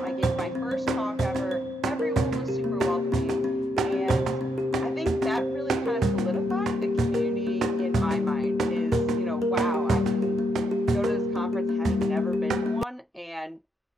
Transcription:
0.00 0.19 F3 medium
0.07 0.23 C4 medium
0.23 2.12 F3 medium
0.23 0.55 C5 medium
0.23 cajon bass medium
0.39 cajon slap soft
0.55 0.71 C4 medium
0.71 0.87 C5 medium
0.87 1.19 C4 medium
0.87 cajon slap medium
1.19 1.35 C5 medium
1.19 cajon bass soft
1.35 1.51 C4 medium
1.35 cajon slap soft
1.51 1.83 C5 medium
1.84 2.00 C4 medium
1.84 cajon slap medium
1.99 2.15 A#4 medium
2.16 4.05 C3 medium
2.16 2.48 C4 medium
2.16 cajon bass medium
2.32 cajon slap soft
2.48 2.64 G4 medium
2.64 2.80 A#3 medium
2.80 3.12 G4 medium
2.80 cajon slap medium
3.12 3.28 C4 medium
3.12 cajon bass soft
3.29 3.45 G4 medium
3.29 cajon slap soft
3.44 3.76 C4 medium
3.62 cajon slap soft
3.77 3.93 G4 medium
3.77 cajon slap medium
3.92 4.08 C4 medium
4.08 5.98 C3 medium
4.08 4.41 C5 medium
4.08 cajon bass medium
4.26 cajon slap soft
4.41 4.57 C4 medium
4.58 4.73 G4 medium
4.58 cajon slap soft
4.73 5.05 C4 medium
4.73 cajon slap medium
5.06 5.22 G4 medium
5.06 cajon bass medium
5.06 cajon slap soft
5.22 5.38 C4 medium
5.22 cajon slap soft
5.38 5.70 C5 medium
5.70 5.86 C4 medium
5.70 cajon slap medium
5.86 6.02 A#4 medium
6.02 7.92 G3 medium
6.02 cajon bass medium
6.18 6.34 A#3 medium
6.18 cajon slap soft
6.34 6.50 G4 medium
6.34 cajon slap soft
6.50 6.83 A#3 medium
6.66 cajon slap medium
6.82 6.99 G4 medium
6.98 7.14 A#3 medium
6.98 cajon bass medium
7.14 7.47 A#4 medium
7.14 cajon slap soft
7.46 7.63 A#3 medium
7.46 cajon slap soft
7.61 7.79 G4 medium
7.61 cajon slap medium
7.79 8.12 A#3 medium
7.94 9.86 G3 medium
7.94 cajon bass medium
8.11 8.28 G4 medium
8.11 cajon slap soft
8.27 8.44 A#3 medium
8.27 cajon slap soft
8.44 8.76 G4 medium
8.60 cajon slap medium
8.77 8.93 A#3 medium
8.92 9.08 A#4 medium
8.92 cajon bass soft
9.09 9.41 A#3 medium
9.09 cajon slap soft
9.41 9.58 A#4 medium
9.41 cajon slap soft
9.57 9.74 A#3 medium
9.57 cajon slap medium
9.74 9.90 G4 medium
9.89 11.80 G3 medium
9.89 cajon bass medium
10.06 10.22 A#3 medium
10.06 cajon slap soft
10.22 10.39 G4 medium
10.22 cajon slap soft
10.39 10.71 A#3 medium
10.55 cajon slap soft
10.71 10.87 G4 medium
10.88 11.04 A#3 medium
10.88 cajon bass medium
11.04 11.36 A#4 medium
11.04 cajon slap soft
11.35 11.52 A#3 medium
11.35 cajon slap soft
11.53 11.69 G4 medium
11.69 12.01 A#3 medium
11.85 12.83 G3 medium
11.85 cajon bass medium
11.85 cajon slap soft
12.01 12.17 G4 medium
12.01 cajon slap soft
12.17 12.33 A#3 medium
12.33 12.66 G4 medium
12.50 cajon slap medium
12.66 12.82 A#3 medium
12.66 cajon slap soft

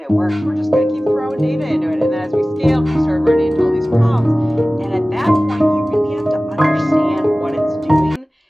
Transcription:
0.09 1.35 G#2 soft
0.42 0.94 D#4 soft
0.73 1.25 C5 medium
1.06 1.57 G#4 soft
1.38 1.88 D#3 soft
1.70 2.20 D#4 soft
2.01 2.51 C5 soft
2.33 2.64 G#4 soft
2.63 3.89 D#2 medium
2.95 3.47 D#4 medium
3.27 3.80 A#4 medium
3.59 4.12 F#4 medium
3.92 4.46 A#2 soft
4.25 4.80 D#4 soft
4.58 5.15 A#4 soft
4.93 5.29 F#4 soft
5.26 6.56 G#2 soft
5.26 5.82 C6 medium
5.60 6.15 D#4 soft
5.60 6.15 D#5 soft
5.93 6.47 G#4 soft
6.26 6.80 D#5 soft
6.58 7.12 D#3 soft
6.58 7.12 C6 medium
6.58 7.87 D#6 soft
6.58 7.88 G#6 soft
6.64 7.90 C7 soft
6.92 7.45 D#4 soft
6.92 7.45 D#5 soft
7.24 7.78 G#4 soft
7.57 7.91 D#5 soft
7.90 8.16 D#2 soft
7.90 8.16 A#5 medium

